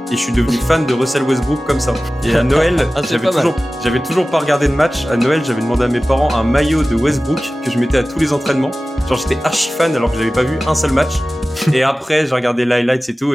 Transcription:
0.00 0.39 F#2 medium
0.00 0.34 F#3 medium
0.00 1.14 F#3 medium
0.00 0.34 A#3 medium
0.00 2.56 A#3 medium
0.00 0.87 C#4 medium
0.00 11.80 C#4 medium
0.00 1.60 G#4 medium
0.00 10.65 C#5 medium
0.00 11.80 C#5 medium
0.07 0.34 F#4 medium
0.07 cabasa medium
0.22 cabasa medium
0.34 0.44 B1 medium
0.34 2.48 B2 medium
0.34 4.67 D#3 medium
0.34 1.41 F#4 medium
0.34 kick loud
0.34 cabasa medium
0.48 5.48 F#4 medium
0.48 cabasa soft
0.54 5.70 B3 medium
0.61 0.71 B1 loud
0.61 1.14 D#4 medium
0.61 cabasa medium
0.75 cabasa soft
0.88 1.68 C#4 medium
0.88 cross-stick medium
0.88 cabasa medium
1.01 cabasa soft
1.15 1.95 D#4 medium
1.15 cabasa medium
1.29 cabasa soft
1.42 2.22 F#4 medium
1.42 kick loud
1.42 cabasa medium
1.55 cabasa soft
1.69 2.72 B1 medium
1.69 3.03 C#4 medium
1.69 cabasa medium
1.83 cabasa soft
1.95 2.76 D#4 medium
1.95 cross-stick medium
1.95 cabasa medium
2.22 2.50 F#4 medium
2.22 kick medium
2.22 cabasa medium
2.37 cabasa soft
2.50 4.72 B2 medium
2.50 3.58 F#4 medium
2.50 kick loud
2.50 cabasa medium
2.63 cabasa soft
2.76 2.88 B1 loud
2.76 3.30 D#4 medium
2.76 cabasa medium
2.91 cabasa soft
3.03 3.85 C#4 medium
3.03 cross-stick medium
3.03 cabasa medium
3.18 cabasa soft
3.31 4.12 D#4 medium
3.31 cabasa medium
3.45 cabasa soft
3.58 4.39 F#4 medium
3.58 kick loud
3.58 cabasa medium
3.72 cabasa soft
3.85 3.96 D#2 medium
3.85 5.20 C#4 medium
3.85 cabasa medium
4.11 4.93 D#4 medium
4.11 cross-stick medium
4.11 cabasa medium
4.27 cabasa soft
4.39 7.64 F#4 medium
4.39 cabasa medium
4.53 cabasa medium
4.66 4.76 C#2 medium
4.66 6.82 C#3 medium
4.66 8.99 E3 medium
4.66 5.74 G#4 medium
4.66 kick loud
4.66 cabasa medium
4.72 11.80 D#4 medium
4.80 cabasa soft
4.90 5.47 D#4 medium
4.90 10.39 G#4 medium
4.95 5.04 C#2 loud
4.95 cabasa medium
5.08 cabasa soft
5.20 6.01 C#4 medium
5.20 cross-stick medium
5.20 cabasa medium
5.35 cabasa soft
5.47 6.28 D#4 medium
5.47 cabasa medium
5.61 cabasa soft
5.74 6.55 G#4 medium
5.74 kick loud
5.74 cabasa medium
5.90 cabasa soft
6.01 7.05 C#2 medium
6.01 7.37 C#4 medium
6.01 cabasa medium
6.17 cabasa soft
6.28 7.09 D#4 medium
6.28 cross-stick medium
6.28 cabasa medium
6.55 6.83 G#4 medium
6.55 kick medium
6.55 cabasa medium
6.64 cabasa medium
6.70 cabasa medium
6.78 cabasa soft
6.82 9.04 C#3 medium
6.82 7.90 G#4 medium
6.82 kick medium
6.82 cabasa medium
6.98 cabasa soft
7.10 7.20 C#2 loud
7.10 7.63 D#4 medium
7.25 cabasa soft
7.37 8.17 C#4 medium
7.37 cross-stick loud
7.37 cabasa medium
7.52 cabasa soft
7.64 8.45 D#4 medium
7.64 cabasa medium
7.77 cabasa soft
7.90 8.72 G#4 medium
7.90 kick loud
8.05 cabasa soft
8.17 8.28 E2 medium
8.17 11.80 C#4 medium
8.17 cabasa medium
8.33 cabasa soft
8.45 9.26 D#4 medium
8.45 cross-stick medium
8.45 cabasa medium
8.72 11.75 G#4 medium
8.72 cabasa medium
8.86 cabasa soft
8.98 9.09 D#2 medium
8.98 11.14 D#3 medium
8.98 11.80 F#3 medium
8.98 10.07 F#4 medium
8.98 kick loud
8.98 cabasa medium
9.14 cabasa soft
9.24 9.36 D#2 medium
9.24 9.80 D#4 medium
9.24 11.80 D#5 medium
9.24 cabasa medium
9.36 11.80 A#4 medium
9.41 cabasa soft
9.53 10.34 A#3 medium
9.53 cross-stick medium
9.53 cabasa soft
9.63 cabasa soft
9.67 cabasa soft
9.72 cabasa soft
9.80 10.61 D#4 medium
9.80 cabasa medium
9.82 cabasa medium
9.85 cabasa soft
9.87 cabasa soft
9.89 cabasa soft
9.91 cabasa soft
9.94 cabasa soft
10.07 10.88 F#4 medium
10.07 kick loud
10.07 cabasa soft
10.09 cabasa soft
10.12 cabasa soft
10.14 cabasa soft
10.16 cabasa soft
10.18 cabasa soft
10.21 cabasa soft
10.34 11.37 D#2 medium
10.34 11.69 A#3 medium
10.34 cabasa medium
10.47 cabasa soft
10.61 11.42 D#4 medium
10.61 cross-stick loud
10.61 cabasa medium
10.88 11.15 F#4 medium
10.88 kick soft
10.88 cabasa medium
11.02 cabasa medium
11.14 11.80 D#3 medium
11.14 11.80 F#4 medium
11.14 kick loud
11.14 cabasa medium
11.29 cabasa soft
11.42 11.53 D#2 loud
11.42 11.80 D#4 medium
11.42 cabasa medium
11.45 cabasa medium
11.47 cabasa soft
11.49 cabasa soft
11.52 cabasa soft
11.54 cabasa soft
11.56 cabasa medium
11.62 cross-stick loud
11.68 11.80 A#3 medium
11.68 cabasa medium

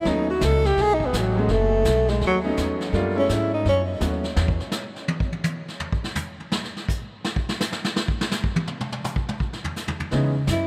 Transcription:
0.05 0.40 D#2 medium
0.05 0.26 F#3 medium
0.05 0.26 A3 medium
0.05 0.26 B3 medium
0.05 0.27 C#4 medium
0.05 0.27 D#4 medium
0.05 0.30 D#4 medium
0.05 brush sweep soft
0.05 kick soft
0.05 snare soft
0.30 0.46 F#4 medium
0.41 0.76 C#2 medium
0.41 0.68 A4 medium
0.41 kick soft
0.41 snare medium
0.41 hi-hat pedal medium
0.64 0.83 G4 medium
0.64 snare soft
0.77 1.12 B1 medium
0.77 brush sweep soft
0.77 kick soft
0.77 snare soft
0.82 0.96 G#4 loud
0.94 1.08 D#4 medium
1.00 kick medium
1.06 1.20 B3 medium
1.13 1.48 A1 medium
1.13 kick soft
1.13 snare medium
1.13 hi-hat pedal medium
1.18 1.38 F#3 medium
1.36 1.48 F#3 medium
1.36 1.53 G#3 medium
1.36 1.48 A3 medium
1.36 1.49 B3 medium
1.36 1.48 C#4 medium
1.36 1.48 F#4 medium
1.48 1.84 F#1 medium
1.48 2.11 A3 loud
1.48 brush sweep soft
1.48 kick soft
1.48 snare soft
1.85 2.20 B1 medium
1.85 kick soft
1.85 snare medium
1.85 hi-hat pedal medium
2.08 2.22 G#3 medium
2.08 snare soft
2.21 2.56 D#2 medium
2.21 brush sweep soft
2.21 kick soft
2.21 snare soft
2.27 2.39 F#3 medium
2.44 2.91 F#3 medium
2.44 2.91 A3 medium
2.44 2.91 B3 medium
2.44 2.91 C#4 medium
2.44 2.91 D#4 medium
2.57 2.92 E2 medium
2.57 kick soft
2.57 snare medium
2.57 hi-hat pedal medium
2.81 snare soft
2.93 3.28 F#2 medium
2.93 3.14 G3 medium
2.93 3.14 A3 medium
2.93 3.14 A#3 medium
2.93 3.14 D4 medium
2.93 3.15 F4 medium
2.93 brush sweep soft
2.93 kick soft
2.93 snare soft
3.15 3.47 F#3 medium
3.15 3.47 G#3 medium
3.15 3.47 A3 medium
3.15 3.48 C#4 medium
3.15 3.35 C#4 medium
3.15 3.48 E4 medium
3.29 3.64 G#2 medium
3.29 kick soft
3.29 snare medium
3.29 hi-hat pedal medium
3.34 3.53 E4 medium
3.54 3.65 D#4 medium
3.65 4.00 F#2 medium
3.65 brush sweep soft
3.65 kick soft
3.65 snare soft
3.69 3.82 C#4 medium
4.00 4.36 D#2 medium
4.00 4.21 F#3 medium
4.00 4.22 A3 soft
4.00 4.22 B3 soft
4.00 4.22 C#4 soft
4.00 4.22 F#4 medium
4.00 kick soft
4.00 snare medium
4.00 hi-hat pedal medium
4.24 snare soft
4.36 4.59 E2 medium
4.36 snare medium
4.48 kick medium
4.60 snare soft
4.71 snare loud
4.71 hi-hat pedal medium
4.96 snare soft
5.08 high tom loud
5.20 kick medium
5.32 high tom soft
5.44 hi-hat pedal medium
5.44 high tom loud
5.68 snare soft
5.80 floor tom medium
5.92 kick medium
6.04 snare soft
6.15 floor tom loud
6.15 hi-hat pedal medium
6.40 floor tom soft
6.52 snare loud
6.64 snare soft
6.77 snare soft
6.89 kick medium
6.89 hi-hat pedal medium
7.24 snare medium
7.36 kick medium
7.49 snare medium
7.60 snare loud
7.60 hi-hat pedal medium
7.72 snare medium
7.84 snare medium
7.96 snare medium
8.08 kick medium
8.21 snare loud
8.31 snare loud
8.31 hi-hat pedal medium
8.44 kick medium
8.56 high tom medium
8.67 mid tom medium
8.81 mid tom medium
8.92 mid tom medium
9.04 hi-hat pedal medium
9.04 mid tom loud
9.16 kick medium
9.29 mid tom medium
9.40 kick medium
9.53 snare soft
9.64 floor tom loud
9.76 snare soft
9.76 hi-hat pedal medium
9.88 floor tom loud
10.00 floor tom medium
10.11 10.47 C#3 medium
10.11 10.32 E3 medium
10.11 10.33 G#3 medium
10.11 10.33 B3 medium
10.11 10.33 C#4 medium
10.11 10.33 D#4 medium
10.11 brush sweep soft
10.11 kick soft
10.11 snare soft
10.47 10.66 F#2 medium
10.47 kick soft
10.47 snare medium
10.47 hi-hat pedal medium
10.52 10.66 E4 medium

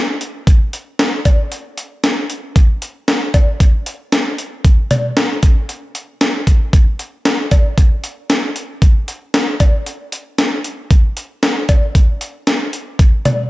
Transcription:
0.21 closed hi-hat medium
0.47 kick loud
0.47 closed hi-hat medium
0.73 closed hi-hat medium
0.99 snare loud
0.99 closed hi-hat medium
1.25 kick loud
1.25 closed hi-hat medium
1.25 cowbell medium
1.52 closed hi-hat medium
1.78 closed hi-hat medium
2.04 snare loud
2.04 closed hi-hat medium
2.30 closed hi-hat medium
2.56 kick loud
2.56 closed hi-hat medium
2.82 closed hi-hat medium
3.08 snare loud
3.08 closed hi-hat medium
3.34 kick loud
3.34 closed hi-hat medium
3.34 cowbell medium
3.60 kick medium
3.60 closed hi-hat medium
3.86 closed hi-hat medium
4.12 snare loud
4.12 closed hi-hat medium
4.38 closed hi-hat medium
4.65 kick loud
4.65 closed hi-hat medium
4.91 closed hi-hat medium
4.91 mid tom loud
4.91 cowbell medium
5.17 snare loud
5.17 closed hi-hat medium
5.43 kick loud
5.43 closed hi-hat medium
5.69 closed hi-hat medium
5.95 closed hi-hat medium
6.21 snare loud
6.21 closed hi-hat medium
6.47 kick medium
6.47 closed hi-hat medium
6.73 kick loud
6.73 closed hi-hat medium
6.99 closed hi-hat medium
7.25 snare loud
7.25 closed hi-hat medium
7.51 kick loud
7.51 closed hi-hat medium
7.51 cowbell medium
7.78 kick medium
7.78 closed hi-hat medium
8.04 closed hi-hat medium
8.30 snare loud
8.30 closed hi-hat medium
8.56 closed hi-hat medium
8.82 kick loud
8.82 closed hi-hat medium
9.08 closed hi-hat medium
9.34 snare loud
9.34 closed hi-hat medium
9.60 kick loud
9.60 closed hi-hat medium
9.60 cowbell medium
9.86 closed hi-hat medium
10.12 closed hi-hat medium
10.38 snare loud
10.38 closed hi-hat medium
10.64 closed hi-hat medium
10.91 kick loud
10.91 closed hi-hat medium
11.17 closed hi-hat medium
11.43 snare loud
11.43 closed hi-hat medium
11.69 kick loud
11.69 closed hi-hat medium
11.69 cowbell medium
11.95 kick medium
11.95 closed hi-hat medium
12.21 closed hi-hat medium
12.47 snare loud
12.47 closed hi-hat medium
12.73 closed hi-hat medium
12.99 kick loud
12.99 closed hi-hat medium
13.25 closed hi-hat medium
13.25 mid tom loud
13.25 cowbell medium

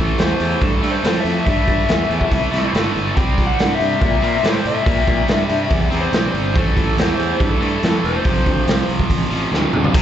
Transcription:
0.00 0.10 A1 medium
0.00 0.81 A2 medium
0.00 0.84 E3 medium
0.00 0.81 A3 medium
0.00 0.16 A4 medium
0.18 0.32 E2 medium
0.18 0.58 C5 medium
0.18 snare medium
0.18 open hi-hat medium
0.40 0.53 E2 medium
0.40 open hi-hat soft
0.62 0.75 G2 medium
0.62 0.91 A4 medium
0.62 kick medium
0.62 open hi-hat medium
0.82 0.95 G2 medium
0.82 1.02 A2 medium
0.82 1.05 E3 medium
0.82 1.02 A3 medium
0.82 open hi-hat soft
0.90 1.19 C5 medium
1.03 1.16 F2 medium
1.03 1.45 A2 medium
1.03 1.48 E3 medium
1.03 snare medium
1.03 open hi-hat medium
1.07 1.47 A3 medium
1.20 1.45 E5 medium
1.24 1.38 F2 medium
1.24 open hi-hat soft
1.46 1.59 G2 medium
1.46 2.51 A2 medium
1.46 2.53 E3 medium
1.46 2.50 A3 medium
1.46 2.71 E5 medium
1.46 kick medium
1.46 open hi-hat medium
1.68 1.81 G2 medium
1.68 kick medium
1.68 open hi-hat soft
1.89 2.02 E2 medium
1.89 snare medium
1.89 open hi-hat medium
2.10 2.23 E2 medium
2.10 open hi-hat soft
2.21 kick medium
2.31 2.45 C2 medium
2.31 kick medium
2.31 open hi-hat medium
2.51 2.66 C2 medium
2.51 2.72 A2 medium
2.51 2.74 E3 medium
2.51 2.72 A3 medium
2.51 snare soft
2.51 open hi-hat soft
2.73 2.87 G1 medium
2.73 3.15 A2 medium
2.73 3.17 E3 medium
2.73 3.16 A3 medium
2.73 snare medium
2.73 open hi-hat medium
2.95 3.08 G1 medium
2.95 open hi-hat soft
3.15 3.30 C2 medium
3.15 4.21 C3 medium
3.15 4.22 G3 medium
3.15 4.21 C4 medium
3.15 3.46 G5 medium
3.15 kick loud
3.15 open hi-hat medium
3.38 3.51 C2 medium
3.38 kick medium
3.38 open hi-hat soft
3.46 3.74 F#5 medium
3.59 3.72 G2 medium
3.59 snare medium
3.59 open hi-hat medium
3.75 4.03 E5 medium
3.80 3.93 G2 medium
3.80 open hi-hat soft
4.01 4.14 A#2 medium
4.01 4.46 E5 medium
4.01 kick loud
4.01 open hi-hat medium
4.21 4.36 A#2 medium
4.21 4.43 G3 medium
4.21 4.46 C4 medium
4.21 open hi-hat soft
4.26 4.41 C3 medium
4.43 4.56 A2 medium
4.43 4.83 C3 medium
4.43 4.85 G3 medium
4.43 4.88 C4 medium
4.43 snare loud
4.43 open hi-hat medium
4.47 4.67 C5 medium
4.65 4.78 A2 medium
4.65 5.89 E5 medium
4.65 open hi-hat soft
4.84 4.99 A#2 medium
4.84 5.90 C3 medium
4.84 5.91 G3 medium
4.84 5.90 C4 medium
4.84 kick loud
4.84 open hi-hat medium
5.07 5.21 A#2 medium
5.07 kick medium
5.07 open hi-hat soft
5.28 5.42 G2 medium
5.28 snare medium
5.28 open hi-hat medium
5.49 5.63 G2 medium
5.49 open hi-hat soft
5.70 5.84 E2 medium
5.70 kick medium
5.70 open hi-hat medium
5.90 6.05 E2 medium
5.90 6.11 C3 medium
5.90 6.12 G3 medium
5.90 6.16 C4 medium
5.90 open hi-hat soft
6.00 6.26 C5 medium
6.12 6.26 A#1 medium
6.12 6.53 C3 medium
6.12 6.55 G3 medium
6.12 6.57 C4 medium
6.12 snare medium
6.12 open hi-hat medium
6.30 6.58 C5 medium
6.34 6.56 G1 medium
6.34 open hi-hat soft
6.54 6.69 A1 medium
6.54 7.59 A2 medium
6.54 7.60 E3 medium
6.54 7.59 A3 medium
6.54 kick loud
6.54 open hi-hat medium
6.58 7.01 A4 medium
6.77 6.90 A1 medium
6.77 kick medium
6.77 open hi-hat soft
6.97 7.11 E2 medium
6.97 7.43 C5 medium
6.97 snare medium
6.97 open hi-hat medium
7.18 7.32 E2 medium
7.18 open hi-hat soft
7.40 7.53 G2 medium
7.40 8.06 A4 medium
7.40 kick medium
7.40 open hi-hat medium
7.60 7.75 G2 medium
7.60 7.80 A2 medium
7.60 7.82 E3 medium
7.60 7.81 A3 medium
7.60 open hi-hat soft
7.81 7.96 F2 medium
7.81 8.23 A2 medium
7.81 8.24 E3 medium
7.81 8.25 A3 medium
7.81 snare loud
7.81 open hi-hat medium
8.04 8.17 E1 medium
8.04 8.85 C5 medium
8.04 open hi-hat soft
8.23 8.38 F1 medium
8.23 9.29 F2 medium
8.23 9.30 C3 medium
8.23 9.29 F3 medium
8.23 kick loud
8.23 open hi-hat medium
8.46 8.59 D2 medium
8.46 kick medium
8.46 open hi-hat soft
8.68 8.81 C2 medium
8.68 snare medium
8.68 open hi-hat medium
8.88 9.02 C2 medium
8.88 open hi-hat soft
8.99 kick medium
9.10 9.23 A1 medium
9.10 kick medium
9.10 open hi-hat medium
9.30 9.44 A1 medium
9.30 9.50 F2 medium
9.30 9.51 C3 medium
9.30 9.50 F3 medium
9.30 open hi-hat soft
9.51 9.65 D2 medium
9.51 9.93 F2 medium
9.51 9.92 C3 medium
9.51 9.94 F3 medium
9.51 snare medium
9.73 9.86 D2 medium
9.73 mid tom medium
9.84 floor tom medium
9.94 10.02 C2 medium
9.94 10.02 C3 loud
9.94 kick loud
9.94 crash loud

